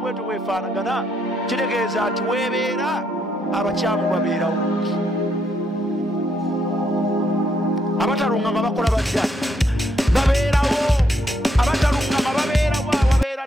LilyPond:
<<
  \new Staff \with { instrumentName = "String machine" } { \time 4/4 \key g \phrygian \tempo 4 = 163 <g bes d' f' bes'>1~ | <g bes d' f' bes'>1 | <f aes c' ees' aes'>1~ | <f aes c' ees' aes'>1 |
<f aes c' ees' aes'>1~ | <f aes c' ees' aes'>1 | r1 | r4. <g bes d' f' bes'>2~ <g bes d' f' bes'>8 |
r1 | }
  \new Staff \with { instrumentName = "808-style bass" } { \clef bass \time 4/4 \key g \phrygian r1 | r1 | r1 | r1 |
r1 | r1 | g,,16 r16 g,,4 d,,4 f,,16 r4 r16 | r8 g,,4 r2 r16 g,,16 |
g,,16 r16 g,,4 r4 f,,16 r4 r16 | }
  \new DrumStaff \with { instrumentName = "Drums" } \drummode { \time 4/4 r4 r4 r4 r4 | r4 r4 r4 r4 | r4 r4 r4 r4 | r4 r4 r4 r4 |
r4 r4 r4 r4 | r4 r4 r4 r4 | <hh bd>16 sn16 hh16 sn16 <hh sn>8 <hh sn>8 <hh bd>8 hh8 <hh sn>16 bd16 <hh sn>16 bd16 | hh8 <hh bd>16 sn16 <hh sn>16 sn16 <hh bd>16 bd16 hh8 hh8 <hh sn>16 bd16 hh16 sn16 |
<hh bd>16 sn16 hh16 sn16 <hh sn>8 <hh sn>8 <hh bd>8 hh8 <hh sn>16 bd16 <hh bd>8 | }
>>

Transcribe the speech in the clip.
bweto bwefaanagana kitegeeza nti weebeera abakyamu babeerawo. Abataluŋŋama bakola batya? Babeerawo. Abataluŋŋama babeerawo awabeera